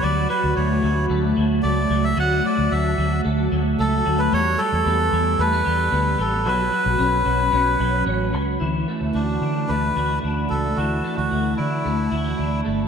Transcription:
X:1
M:4/4
L:1/16
Q:1/4=112
K:D
V:1 name="Melodica"
d2 B2 c4 z4 d3 e | f2 d2 e4 z4 A3 B | c2 A6 B6 A2 | B12 z4 |
z4 D4 B4 z2 A2 | F3 F3 E8 z2 |]
V:2 name="Clean electric guitar"
F,2 F,2 A,2 F,2 A,2 F,2 A,2 F,2 | F,2 F,2 A,2 F,2 A,2 F,2 A,2 F,2 | G,2 G,2 B,2 G,2 A, B, G,2 B,2 G,2 | F,2 F,2 C2 F,2 C2 F,2 C2 F,2 |
E,2 A,2 F2 D2 A,2 F2 D2 A,2 | E,2 A,2 F2 D2 A,2 E F D2 A,2 |]
V:3 name="Fingered electric bass" clef=bass
D,,2 z D,, D,,2 D,,2 D,,2 D,,2 C,,2 C,,2 | D,,2 z D,, D,,2 D,,2 D,,2 D,,2 C,,2 D,,2 | E,,2 z E,, E,,2 E,,2 E,,2 E,,2 D,,2 A,,,2 | B,,,2 z B,,, B,,,2 B,,,2 B,,,2 B,,,2 A,,,2 C,,2 |
D,,2 z D,, D,,2 D,2 D,,2 D,,2 D,,2 C,,2 | D,,2 z D,, D,,2 D,2 D,,2 D,,2 D,,2 G,,,2 |]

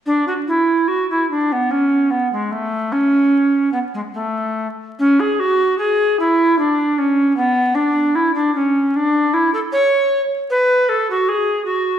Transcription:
X:1
M:3/4
L:1/16
Q:1/4=75
K:C#phr
V:1 name="Recorder"
D F E2 F E D B, C2 B, G, | A,2 C4 B, G, A,4 | C G F2 G2 E2 D2 C2 | B,2 D2 E D C2 D2 E A |
c3 z B2 A F G2 F2 |]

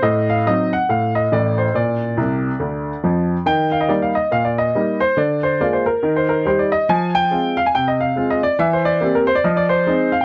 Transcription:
X:1
M:4/4
L:1/16
Q:"Swing" 1/4=140
K:Eb
V:1 name="Grand piano"
e2 f2 e2 ^f2 =f2 e2 d2 c2 | d12 z4 | g2 f e d f e2 f d e4 c2 | d2 c2 d c B3 c B2 c d e2 |
a2 g4 f a g e f3 e d2 | =e c d3 B c d _e d c4 f g |]
V:2 name="Grand piano" clef=bass
=A,,4 [^F,CE]4 A,,4 [=A,,,A,,]4 | B,,4 [C,,C,]4 [D,,D,]4 [F,,F,]4 | E,4 [G,B,E]4 B,,4 [G,B,E]4 | D,4 [A,B,F]4 E,4 [G,EG]4 |
F,4 [A,CF]4 C,4 [A,CF]4 | =E,4 [B,CG]4 F,4 [A,C_E]4 |]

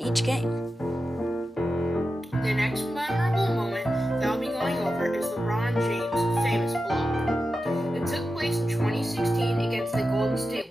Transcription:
X:1
M:4/4
L:1/8
Q:"Swing" 1/4=158
K:Bb
V:1 name="Grand piano"
z8 | z8 | g f2 d =e c2 d | e f c d3 B d |
b _a2 f g g f e | d6- d z | g f2 d =e c2 d |]
V:2 name="Grand piano"
[B,,,B,,]2 [B,DF]2 [F,,,F,,]2 [B,DF]2 | [F,,,F,,]2 [A,EG]2 [C,,C,]2 [A,EG]2 | [B,,,B,,]2 [B,DF]2 [C,,C,]2 [B,C=E]2 | [F,,,F,,]2 [A,CF]2 [B,,,B,,]2 [B,DF]2 |
[B,,,B,,]2 [B,DF]2 [E,,,E,,]2 [B,EG]2 | [F,,,F,,]2 [G,,,G,,]2 [B,,,B,,]2 [A,,,A,,]2 | [B,,,B,,]2 [B,DF]2 [C,,C,]2 [B,C=E]2 |]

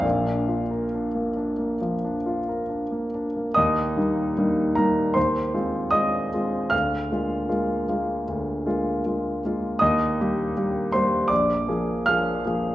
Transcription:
X:1
M:4/4
L:1/16
Q:1/4=77
K:Bbmix
V:1 name="Grand piano"
f12- f2 z2 | [ee']6 [Bb]2 [cc']4 [ee']4 | [ff']16 | [ee']6 [cc']2 [dd']4 [ff']4 |]
V:2 name="Grand piano"
[B,,,B,,] D F B D B, D B, F, D F B D B, D B, | E,,2 [G,B,E]2 [G,B,E]2 [G,B,E]2 E,,2 [A,CF]2 [A,CF]2 [A,CF]2 | D,,2 [A,B,F]2 [A,B,F]2 [A,B,F]2 D,,2 [A,B,F]2 [A,B,F]2 [A,B,F]2 | E,,2 [G,B,G]2 [G,B,G]2 [G,B,G]2 B,,,2 [F,B,A]2 [F,B,A]2 [F,B,A]2 |]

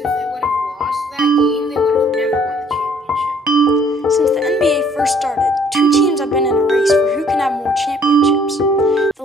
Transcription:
X:1
M:6/4
L:1/8
Q:1/4=158
K:Dmix
V:1 name="Grand piano"
f z c' z c' z2 A z A c z | f z c' z c' z2 A z A c z | d z g z g z2 G z G A z | d z g z g z2 G z G A z |]
V:2 name="Vibraphone"
z6 D z4 A | z6 D z4 A | z6 D z4 G | z6 D z4 G |]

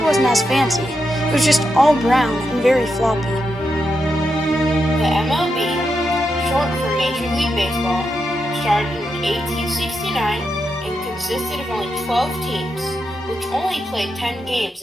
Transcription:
X:1
M:4/4
L:1/16
Q:1/4=66
K:Bb
V:1 name="Violin section"
b g b g b g b g b g b g b g b g | b g b g b g b g c' a c' a c' a c' a | d' b d' b d' b d' b d' b d' b d' b d' b | c' b c' b c' b c' b c' b c' b g a g a |]
V:2 name="Violin section"
g a g f e4 d6 z2 | e8 f6 c'2 | f8 f6 d'2 | _g8 =g6 c2 |]
V:3 name="Cello section"
G A G F E4 D6 z2 | E8 F6 c2 | F8 F6 d2 | _G8 =G6 C2 |]
V:4 name="Viola section"
G,4 G,4 B,2 G,6- | G,4 B,4 C2 D2 C4 | B,4 D4 C2 B,2 A,2 G,2 | _G,2 B,6 C2 B,2 A,2 =G,2 |]
V:5 name="Double bass section" clef=bass
B,,,4 B,,,4 B,,,4 B,,,4 | E,,4 E,,4 E,,4 E,,4 | D,,4 D,,4 D,,4 D,,4 | E,,4 E,,4 =E,,4 F,,4 |]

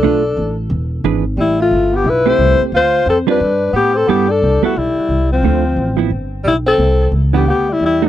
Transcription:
X:1
M:4/4
L:1/8
Q:"Swing" 1/4=178
K:Gmix
V:1 name="Alto saxophone"
A3 z4 z | E F2 G B c2 z | c2 A B3 G A | [K:G] G A2 F E3 C- |
C3 z3 E A- | A2 z G G E E z |]
V:2 name="Hollow-body jazz guitar"
[A,DF] z4 z [E,D^GB] z | z4 z [A,CG]3 | z3 [G,DFB] z4 | [K:G] [G,B,EA] z2 [G,B,EA] z4 |
[D,A,C=F] z2 [=F,B,E] z4 | z3 [E,B,D] z3 [A,_EF] |]
V:3 name="Tenor saxophone"
D3 z4 z | G, A,2 B, E E2 z | F2 C D3 B, C | [K:G] B, D2 A, G,3 =F,- |
=F,3 z3 G, C- | C2 z B, B, G, G, F, |]
V:4 name="Upright bass" clef=bass
B,,,2 A,,,2 E,,,2 ^G,,,2 | A,,,2 G,,,2 B,,,2 C,, z | D,,2 F,,2 G,,2 A,,2 | [K:G] G,,2 C,, z B,,, z C,,2 |
D,,2 A,,,2 G,,,2 B,,,2 | C,,2 ^C,,2 D,,2 E,,2 |]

